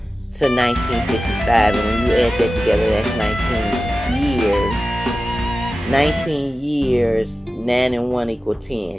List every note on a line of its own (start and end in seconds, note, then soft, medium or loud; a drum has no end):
0.44 0.61 D5 medium
0.61 0.94 E5 loud
0.76 0.91 E1 loud
0.76 0.91 E2 medium
0.76 0.92 B2 medium
0.76 0.92 E3 loud
0.76 kick loud
0.76 open hi-hat medium
0.92 1.08 F1 medium
0.92 1.08 F2 medium
0.92 1.08 C3 medium
0.92 1.09 F3 loud
0.92 0.97 F5 medium
0.92 kick loud
1.08 1.25 E1 medium
1.08 1.22 E2 medium
1.08 1.22 B2 medium
1.08 1.22 G5 loud
1.08 snare loud
1.08 open hi-hat medium
1.23 1.40 G1 medium
1.23 1.41 G2 medium
1.23 1.41 D3 medium
1.23 1.41 G3 loud
1.23 1.39 G5 medium
1.23 kick loud
1.39 1.57 E1 medium
1.39 1.55 E2 medium
1.39 1.55 B2 medium
1.39 2.06 E5 loud
1.39 kick loud
1.39 open hi-hat medium
1.58 1.73 E1 medium
1.58 1.71 E2 medium
1.58 1.71 B2 medium
1.58 kick medium
1.74 1.90 C2 medium
1.74 1.90 C3 medium
1.74 1.91 G3 loud
1.74 1.91 C4 loud
1.74 snare loud
1.74 open hi-hat medium
1.90 2.06 E1 medium
1.90 2.04 E2 medium
1.90 2.05 B2 medium
1.90 kick medium
2.06 2.22 D2 medium
2.06 2.22 D3 medium
2.06 2.22 A3 medium
2.06 2.23 D4 medium
2.06 2.24 E5 medium
2.06 kick loud
2.06 open hi-hat medium
2.22 2.39 A#1 medium
2.22 2.39 A#2 loud
2.22 2.39 F3 loud
2.22 2.39 A#3 loud
2.22 2.86 B4 medium
2.22 kick loud
2.39 2.56 E1 medium
2.39 2.53 E2 medium
2.39 2.53 B2 medium
2.39 snare loud
2.39 open hi-hat medium
2.55 2.72 A1 loud
2.55 2.71 A2 loud
2.55 2.71 E3 medium
2.55 2.72 A3 loud
2.55 kick loud
2.71 2.89 E1 loud
2.71 2.87 E2 medium
2.71 2.88 B2 loud
2.71 2.88 E3 loud
2.71 kick loud
2.71 open hi-hat medium
2.88 3.05 G1 loud
2.88 3.04 G2 medium
2.88 3.05 D3 loud
2.88 3.05 G3 loud
2.88 kick loud
3.04 3.22 E1 medium
3.04 3.19 E2 medium
3.04 3.19 B2 medium
3.04 3.20 D5 medium
3.04 snare loud
3.04 open hi-hat medium
3.20 3.38 E1 medium
3.20 3.35 E2 medium
3.20 3.36 B2 medium
3.20 3.56 E5 loud
3.20 kick loud
3.39 3.55 E1 loud
3.39 3.55 E2 medium
3.39 3.55 B2 medium
3.39 3.56 E3 medium
3.39 kick loud
3.39 open hi-hat medium
3.53 3.71 F1 medium
3.53 3.72 F2 loud
3.53 3.72 C3 medium
3.53 3.72 F3 loud
3.53 4.04 F5 loud
3.53 kick loud
3.72 3.88 E1 medium
3.72 3.86 E2 medium
3.72 3.86 B2 medium
3.72 snare loud
3.72 open hi-hat medium
3.89 4.05 G1 loud
3.89 4.04 G2 medium
3.89 4.05 D3 loud
3.89 4.05 G3 loud
3.89 kick loud
4.04 4.21 E1 medium
4.04 4.18 E2 medium
4.04 4.19 B2 medium
4.04 4.56 G5 loud
4.04 kick loud
4.04 open hi-hat medium
4.22 4.38 E1 medium
4.22 4.36 E2 medium
4.22 4.36 B2 medium
4.22 kick medium
4.38 4.54 C2 medium
4.38 4.55 C3 medium
4.38 4.55 G3 loud
4.38 4.55 C4 loud
4.38 snare loud
4.38 open hi-hat medium
4.53 4.71 E1 medium
4.53 4.69 E2 medium
4.53 4.70 B5 loud
4.53 kick medium
4.57 4.69 B2 medium
4.70 5.67 A#1 loud
4.70 5.71 A#2 medium
4.70 5.71 F3 medium
4.70 5.71 A#3 medium
4.70 5.70 A#5 loud
4.70 kick loud
4.70 open hi-hat medium
5.06 snare loud
5.06 open hi-hat medium
5.39 kick loud
5.39 open hi-hat medium
5.72 5.87 F1 medium
5.72 5.88 F2 loud
5.72 5.88 C3 medium
5.72 5.88 F3 loud
5.72 high tom medium
5.88 6.04 E1 medium
5.88 6.04 E2 medium
5.88 6.05 B2 loud
5.88 6.05 E3 loud
5.88 floor tom medium
6.04 6.20 E1 medium
6.04 6.18 E2 medium
6.04 6.19 B2 loud
6.04 6.19 E3 medium
6.04 6.20 E5 medium
6.04 kick loud
6.04 crash medium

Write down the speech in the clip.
to 1955. And when you add that together, that's 19 years. 19 years, 9 and 1 equal 10.